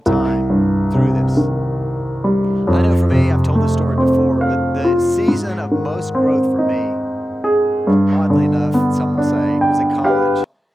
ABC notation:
X:1
M:6/8
L:1/8
Q:3/8=46
K:Cm
V:1 name="Bansuri"
z6 | z6 | z6 | z4 z =B |]
V:2 name="Grand piano"
z6 | z4 f2 | z6 | z4 g f |]
V:3 name="Grand piano" clef=bass
C,, G,, C, E,2 G, | F,, C, =A, C2 F | A,, E, C E2 A | G,, D, =B, D2 G |]